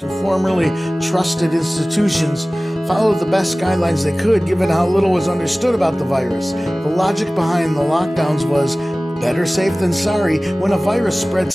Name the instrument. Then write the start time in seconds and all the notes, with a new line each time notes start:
steel-string acoustic guitar
Already playing: F#2 F#3 A3 C#4
0.10 G#4
0.25 C#4
0.47 A3
0.63 E3 G#4
0.85 E4
1.00 G#4
1.23 E4
1.37 B3
1.61 G#4
1.76 E4
1.99 B3
2.15 E3 G#4
2.37 E4
2.53 G#4
2.76 E4
2.90 B3
3.12 G#4
3.27 E4
3.49 B3
3.66 F#2 G#4
3.88 C#4
4.04 G#4
4.26 C#4
4.41 F#3
4.64 G#4
4.80 C#4
5.03 A3
5.18 F#2 G#4
5.40 C#4
5.55 G#4
5.77 C#4
5.92 F#3
6.16 G#4
6.31 C#4
6.52 A3
6.66 E3 G#4
6.90 E4
7.04 G#4
7.27 E4
7.41 B3
7.65 G#4
7.81 E4
8.01 B3
8.16 E3 G#4
8.40 E4
8.55 G#4
8.79 E4
8.94 B3
9.16 G#4
9.32 E4
9.55 B3
9.69 F#2 G#4
9.92 C#4
10.08 G#4
10.30 C#4
10.46 F#3
10.68 G#4
10.83 C#4
11.07 A3
11.22 F#2 G#4
11.45 C#4